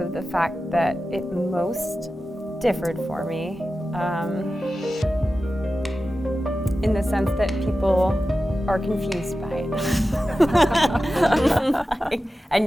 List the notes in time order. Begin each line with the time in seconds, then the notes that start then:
Already playing: D#3 G3 A#3 C4 D#4 G4 A#4 C5 D5
0.13 C4
0.33 C4 D#5
0.54 A#4
0.74 C5 D5
0.95 C4
1.14 C4
1.35 C4 C5
1.55 D5 D#5
1.76 D#3 G3 A#3 D#4 G4 D#5
1.97 A#3
2.17 G4
2.37 D6
2.78 D#4
2.98 A#3 C5
3.19 D5 G5
3.60 D#5
3.80 G4
4.00 D5
4.21 D4, reverse cymbal
4.42 D4
4.62 D4 C5
4.82 A#4 D#5
5.03 C2 D#3 G3 A#3 C4 G4 D#5, kick
5.23 C2 C4, kick
5.43 A#4
5.64 C5
5.85 C4, finger snap
6.05 C4
6.25 C4 C5
6.45 D#4 D5
6.66 C2 C4, kick
6.86 C2 C4 D#5, kick
7.07 A#4
7.27 C2 C5 D5, kick
7.48 C4, finger snap
7.68 C2 C4, kick
7.88 C4 C5
8.09 C2 D5 D#5, kick
8.29 D#1 D#4 D#5, kick
8.50 D#1 A#3, kick
8.70 G4
8.90 D6
9.12 finger snap
9.31 D#4
9.51 A#3 C5
9.72 D5 G5
9.92 D#1, kick
10.13 D#1 D#5, kick
10.33 G4
10.53 D#1 D5, kick
10.74 D4, finger snap
10.94 D#1 D4, kick
11.15 D4 C5, snare
11.26 snare
11.35 D#2 A#4 D#5, snare
11.46 D#1, snare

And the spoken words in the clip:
of the fact that it most differed for me um, in the sense that people are confused by it. and